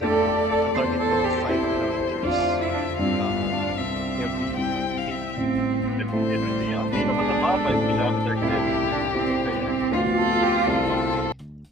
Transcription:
Already playing: F2
0.03 A3 D4 A4 D5
0.51 A4
0.75 E2 C5
0.99 A4
1.24 G4
1.47 C4 E4 G4 C5
2.23 F2 C4 D4 F4 D5
2.61 E4 E5
2.74 D4
2.98 G2 G3 C4 D4 F4 F5
3.25 B3
3.52 D4
3.78 C2 C4 E5
4.56 G3 C4 E4 G5
4.97 F5
5.10 E5
5.35 A1 C4
5.88 B3
6.12 A3 C4 E4 C5
6.39 G3
6.67 A3
6.92 B1 G#3 B3 D4 G#4 B4
7.18 G#4
7.43 A4
7.68 A1 C4 E4 A4
8.41 C2 E4 G4
8.49 F4
8.55 E4
8.91 D4
9.14 C4 E4 G4
9.42 B3
9.68 C4
9.91 D2 B3 D4 F4
10.17 A4
10.42 G4
10.66 C2 C4 E4 G4 A4

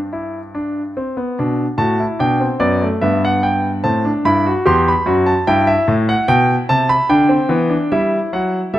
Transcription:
Already playing: G2 G5
0.13 E4
0.55 D4
0.97 C4
1.17 B3
1.39 B2 D4
1.78 A2 F#4 A5
2.00 E4
2.19 B2 D4 G5
2.40 C4
2.60 F#2 B3 D5
2.82 A3
3.01 G2 B3 E5
3.25 F#5
3.43 G5
3.84 A2 C4 A5
4.05 D4
4.25 G2 E4 B5
4.46 F#4
4.66 E2 G4 C6
4.88 B5
5.06 F#2 F#4
5.26 A5
5.47 G2 E4 G5
5.67 E5
5.88 A2
6.09 F#5
6.28 B2 G5
6.69 C3 A5
6.89 B5
7.09 D3 D4 G5
7.29 C4
7.49 E3 B3
7.70 D4
7.92 G3 E4 E5
8.33 F#3 F#5
8.74 G3 A4 E5

